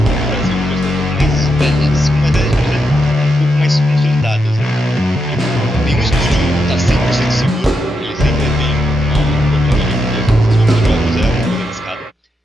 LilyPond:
<<
  \new Staff \with { instrumentName = "Distorted electric guitar" } { \clef bass \time 4/4 \key b \minor \tempo 4 = 79 b,,8 fis,4 d,4. a,16 b,,8 d,16~ | d,4. a,8 b,,8 fis,16 d,16 b,,8. a,16 | b,,16 eis,8. b,,8. r4 d,4~ d,16~ | d,8. b,,8. a,8. e,8 b,,16 r4 | }
  \new Staff \with { instrumentName = "Distorted electric guitar" } { \clef bass \time 4/4 \key b \minor b,,8 fis,4 d,4. a,16 b,,8 d,16~ | d,4. a,8 b,,8 fis,16 d,16 b,,8. a,16 | b,,16 eis,8. b,,8. r4 d,4~ d,16~ | d,8. b,,8. a,8. e,8 b,,16 r4 | }
  \new Staff \with { instrumentName = "Picked electric bass" } { \clef bass \time 4/4 \key b \minor b,,,8 fis,,4 d,,4. a,,16 b,,,8 d,,16 | r1 | b,,,16 eis,,8. b,,,8. r4 d,,4~ d,,16~ | d,,8. b,,,8. a,,8. e,,8 b,,,16 r4 | }
  \new DrumStaff \with { instrumentName = "Drums" } \drummode { \time 4/4 <cymc bd>4 cymc8 bd8 <cymc sn>4 <cymc bd>16 bd8. | r4 r4 r4 sn16 tommh16 toml16 tomfh16 | <cymc bd>16 bd8. <cymc bd>8. sn16 <cymc bd sn>8. bd16 cymc4 | <cymc bd>8. bd16 cymc8 bd16 sn16 <cymc sn>16 bd8 bd16 cymc4 | }
>>